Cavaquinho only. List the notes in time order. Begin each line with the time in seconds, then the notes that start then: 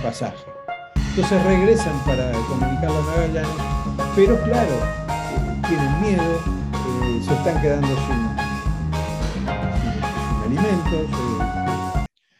1.22 F4 G#4 C#5
1.38 F4 G#4 C#5
1.78 F4 G#4 C#5
2.33 F#4 A#4 C#5
2.88 F#4 A#4 C#5
3.43 F4 G#4 C#5
3.58 F4 G#4 C#5
3.99 F4 G#4 C#5
4.54 D#4 G#4 C5
5.08 D#4 G#4 A#4
5.63 F4 G#4 C#5
5.78 F4 G#4 C#5
6.18 F4 G#4 C#5
6.73 F#4 A#4 C#5
7.27 F#4 A#4 D#5
7.82 F4 G#4 C#5
7.96 F4 G#4 C#5
8.37 F4 G#4 C#5
8.92 D#4 G#4 C5
9.46 D#4 G#4 C5
10.01 F4 G#4 C#5
10.16 F4 G#4 C#5
10.56 F4 G#4 C#5
11.12 F#4 A#4 C#5
11.66 F#4 A#4 C#5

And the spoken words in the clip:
pasaje. Entonces regresan para comunicarlo a Magallanes, pero claro, eh, tienen miedo, eh, se están quedando sin, sin, este, sin alimentos. Este,